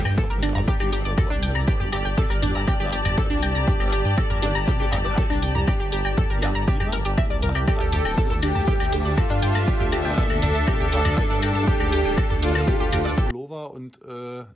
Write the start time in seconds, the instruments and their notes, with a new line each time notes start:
Already playing: string section G4, impact
0.05 detuned saw bass G2, synth arpeggio sound G5 G6, claves, shaker
0.17 synth arpeggio sound A4 A5, kick, shaker
0.30 detuned saw bass G1, synth arpeggio sound A#4 A#5, shaker
0.37 string section D5
0.43 detuned saw bass G1, synth arpeggio sound D4 D5, closed hi-hat, claves, shaker
0.55 detuned saw bass G1, string section A5, synth arpeggio sound A#5 A#6, mid tom, shaker
0.67 synth arpeggio sound G4 G5, kick, shaker
0.80 detuned saw bass G1, synth arpeggio sound G4 G5, claves, shaker
0.93 detuned saw bass G1, synth arpeggio sound G4 G5, closed hi-hat, shaker
1.05 detuned saw bass G1, synth arpeggio sound D5 D6, shaker
1.18 synth arpeggio sound A4 A5, kick, mid tom, claves, shaker
1.30 detuned saw bass C2, synth arpeggio sound D4 D5, shaker
1.42 detuned saw bass C2, synth arpeggio sound G5 G6, closed hi-hat, shaker
1.55 detuned saw bass C2, synth arpeggio sound A#5 A#6, claves, shaker
1.67 synth arpeggio sound G4 G5, kick, shaker
1.80 detuned saw bass G1, synth arpeggio sound G4 G5, mid tom, shaker
1.92 detuned saw bass G1, synth arpeggio sound G4 G5, closed hi-hat, claves, shaker
2.05 detuned saw bass G1, synth arpeggio sound G5 G6, shaker
2.17 synth arpeggio sound A4 A5, kick, shaker
2.30 detuned saw bass G1, synth arpeggio sound A#4 A#5, claves, shaker
2.42 detuned saw bass G1, synth arpeggio sound D4 D5, closed hi-hat, mid tom, shaker
2.55 detuned saw bass G1, synth arpeggio sound A#5 A#6, shaker
2.67 synth arpeggio sound G4 G5, kick, claves, shaker
2.80 detuned saw bass G1, synth arpeggio sound G4 G5, shaker
2.92 detuned saw bass G1, synth arpeggio sound G4 G5, closed hi-hat, shaker
3.05 detuned saw bass G1, synth arpeggio sound D5 D6, closed hi-hat, mid tom, claves, shaker
3.18 synth arpeggio sound A4 A5, kick, shaker
3.30 detuned saw bass C2, synth arpeggio sound D4 D5, shaker
3.42 detuned saw bass C2, synth arpeggio sound G5 G6, closed hi-hat, claves, shaker
3.55 detuned saw bass C2, synth arpeggio sound A#5 A#6, shaker
3.67 synth arpeggio sound G4 G5, kick, mid tom, shaker
3.80 detuned saw bass G1, synth arpeggio sound G4 G5, claves, shaker
3.92 detuned saw bass G1, synth arpeggio sound G4 G5, closed hi-hat, shaker
4.05 detuned saw bass G2, synth arpeggio sound G5 G6, shaker
4.17 synth arpeggio sound A4 A5, kick, claves, shaker
4.30 detuned saw bass G1, synth arpeggio sound A#4 A#5, mid tom, shaker
4.42 detuned saw bass G1, synth arpeggio sound D4 D5, closed hi-hat, shaker
4.55 detuned saw bass G1, synth arpeggio sound A#5 A#6, claves, shaker
4.67 synth arpeggio sound G4 G5, kick, shaker
4.80 detuned saw bass G1, synth arpeggio sound G4 G5, shaker
4.92 detuned saw bass G1, synth arpeggio sound G4 G5, closed hi-hat, mid tom, claves, shaker
5.05 detuned saw bass G1, synth arpeggio sound D5 D6, shaker
5.17 synth arpeggio sound A4 A5, kick, shaker
5.30 detuned saw bass C2, synth arpeggio sound D4 D5, claves, shaker
5.42 detuned saw bass C2, synth arpeggio sound G5 G6, closed hi-hat, shaker
5.55 detuned saw bass C2, synth arpeggio sound A#5 A#6, mid tom, shaker
5.67 synth arpeggio sound G4 G5, kick, claves, shaker
5.80 detuned saw bass G1, synth arpeggio sound G4 G5, shaker
5.92 detuned saw bass G1, synth arpeggio sound G4 G5, closed hi-hat, shaker
6.05 detuned saw bass G1, synth arpeggio sound G5 G6, claves, shaker
6.17 synth arpeggio sound A4 A5, kick, mid tom, shaker
6.30 detuned saw bass G1, synth arpeggio sound A#4 A#5, shaker
6.42 detuned saw bass G1, synth arpeggio sound D4 D5, closed hi-hat, claves, shaker
6.55 detuned saw bass G1, synth arpeggio sound A#5 A#6, shaker
6.67 synth arpeggio sound G4 G5, kick, shaker
6.80 detuned saw bass G1, synth arpeggio sound G4 G5, mid tom, claves, shaker
6.92 detuned saw bass G1, synth arpeggio sound A#4 A#5, closed hi-hat, shaker
7.05 detuned saw bass G1, synth arpeggio sound G4 G5, closed hi-hat, shaker
7.17 synth arpeggio sound E5 E6, kick, claves, shaker
7.30 detuned saw bass C2, synth arpeggio sound D5 D6, shaker
7.42 detuned saw bass C2, synth arpeggio sound A#4 A#5, closed hi-hat, mid tom, shaker
7.55 detuned saw bass C2, synth arpeggio sound G4 G5, claves, shaker
7.67 string section D4, synth arpeggio sound G4 G5, supersaw synth A4, kick, ride, claves, shaker
7.80 detuned saw bass D2, synth arpeggio sound G4 G5, shaker
7.92 detuned saw bass D2, synth arpeggio sound G4 G5, closed hi-hat, mid tom, ride, shaker
8.05 detuned saw bass D1, synth arpeggio sound G5 G6, claves, shaker
8.18 synth arpeggio sound A4 A5, string section A4, kick, ride, shaker
8.30 detuned saw bass D2, synth arpeggio sound A4 A5, shaker
8.42 detuned saw bass D2, synth arpeggio sound D4 D5, supersaw synth G4, closed hi-hat, ride, claves, shaker
8.55 detuned saw bass D2, synth arpeggio sound A5 A6, mid tom, shaker
8.67 synth arpeggio sound G4 G5, kick, ride, shaker
8.72 string section E5
8.80 detuned saw bass D2, synth arpeggio sound G4 G5, claves, shaker
8.92 detuned saw bass D2, synth arpeggio sound G4 G5, closed hi-hat, ride, shaker
9.05 detuned saw bass D2, synth arpeggio sound D5 D6, shaker
9.17 supersaw synth F4, synth arpeggio sound A4 A5, kick, mid tom, ride, claves, shaker
9.30 detuned saw bass G2, synth arpeggio sound D4 D5, shaker
9.42 detuned saw bass G2, synth arpeggio sound G5 G6, closed hi-hat, ride, shaker
9.55 detuned saw bass G2, synth arpeggio sound A5 A6, claves, shaker
9.67 synth arpeggio sound G4 G5, kick, ride, shaker
9.80 detuned saw bass D2, synth arpeggio sound G4 G5, mid tom, shaker
9.92 detuned saw bass D2, synth arpeggio sound G4 G5, closed hi-hat, ride, claves, shaker
10.05 detuned saw bass D2, synth arpeggio sound G5 G6, shaker
10.17 supersaw synth A4, synth arpeggio sound A4 A5, kick, ride, shaker
10.30 detuned saw bass D2, synth arpeggio sound A4 A5, claves, shaker
10.42 detuned saw bass D2, synth arpeggio sound D4 D5, closed hi-hat, mid tom, ride, shaker
10.55 detuned saw bass D2, synth arpeggio sound A5 A6, shaker
10.67 synth arpeggio sound G4 G5, kick, ride, claves, shaker
10.80 detuned saw bass D2, synth arpeggio sound G4 G5, shaker
10.92 detuned saw bass D2, synth arpeggio sound G4 G5, closed hi-hat, ride, shaker
11.05 detuned saw bass D2, synth arpeggio sound D5 D6, closed hi-hat, mid tom, claves, shaker
11.17 synth arpeggio sound A4 A5, kick, ride, shaker
11.30 detuned saw bass G2, synth arpeggio sound D4 D5, shaker
11.42 detuned saw bass G2, synth arpeggio sound G5 G6, closed hi-hat, ride, claves, shaker
11.55 detuned saw bass G2, synth arpeggio sound A5 A6, shaker
11.67 supersaw synth G4, synth arpeggio sound G4 G5, kick, mid tom, ride, shaker
11.80 detuned saw bass D2, synth arpeggio sound G4 G5, claves, shaker
11.92 detuned saw bass D2, synth arpeggio sound G4 G5, closed hi-hat, ride, shaker
12.05 detuned saw bass D1, synth arpeggio sound G5 G6, shaker
12.17 synth arpeggio sound A4 A5, kick, ride, claves, shaker
12.30 detuned saw bass D2, synth arpeggio sound A4 A5, mid tom, shaker
12.43 detuned saw bass D2, synth arpeggio sound D4 D5, supersaw synth F4, closed hi-hat, ride, shaker
12.55 detuned saw bass D2, synth arpeggio sound A5 A6, claves, shaker
12.68 synth arpeggio sound G4 G5, kick, ride, shaker
12.80 detuned saw bass D2, synth arpeggio sound G4 G5, shaker
12.93 detuned saw bass D2, synth arpeggio sound G4 G5, closed hi-hat, mid tom, ride, claves, shaker
13.05 detuned saw bass D2, synth arpeggio sound D5 D6, shaker
13.17 supersaw synth G4, synth arpeggio sound A4 A5, kick, ride, shaker